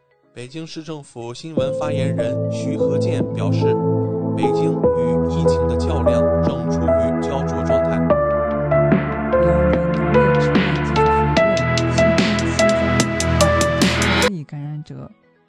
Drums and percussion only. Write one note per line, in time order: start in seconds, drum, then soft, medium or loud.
1.57 kick loud
1.57 closed hi-hat medium
1.77 closed hi-hat soft
1.98 closed hi-hat medium
2.18 closed hi-hat soft
2.39 closed hi-hat medium
2.59 closed hi-hat soft
2.79 closed hi-hat medium
2.90 closed hi-hat soft
3.20 kick loud
3.20 closed hi-hat medium
3.41 closed hi-hat soft
3.61 closed hi-hat medium
3.81 closed hi-hat soft
4.02 closed hi-hat medium
4.22 closed hi-hat soft
4.43 closed hi-hat medium
4.53 closed hi-hat soft
4.83 kick loud
4.83 closed hi-hat medium
5.04 closed hi-hat soft
5.24 closed hi-hat medium
5.45 closed hi-hat soft
5.65 closed hi-hat medium
5.86 closed hi-hat soft
6.06 closed hi-hat medium
6.16 closed hi-hat soft
6.47 kick loud
6.47 closed hi-hat medium
6.67 closed hi-hat soft
6.88 closed hi-hat medium
7.08 closed hi-hat soft
7.28 closed hi-hat medium
7.49 closed hi-hat soft
7.69 closed hi-hat medium
7.80 closed hi-hat soft
8.10 kick loud
8.10 closed hi-hat medium
8.31 closed hi-hat soft
8.51 closed hi-hat medium
8.71 closed hi-hat soft
8.92 snare loud
8.92 closed hi-hat medium
9.12 closed hi-hat soft
9.33 closed hi-hat medium
9.43 closed hi-hat soft
9.73 kick loud
9.73 closed hi-hat medium
9.94 closed hi-hat soft
10.14 closed hi-hat medium
10.35 closed hi-hat soft
10.55 snare loud
10.55 closed hi-hat medium
10.76 closed hi-hat soft
10.96 closed hi-hat medium
11.06 closed hi-hat soft
11.37 kick loud
11.37 closed hi-hat medium
11.57 closed hi-hat soft
11.78 closed hi-hat medium
11.98 closed hi-hat soft
12.18 snare loud
12.18 closed hi-hat medium
12.39 closed hi-hat soft
12.59 closed hi-hat medium
12.69 closed hi-hat soft
13.00 kick loud
13.00 closed hi-hat medium
13.20 closed hi-hat medium
13.41 closed hi-hat medium
13.61 kick medium
13.61 closed hi-hat soft
13.82 snare loud
13.82 closed hi-hat medium
14.02 closed hi-hat soft
14.22 closed hi-hat medium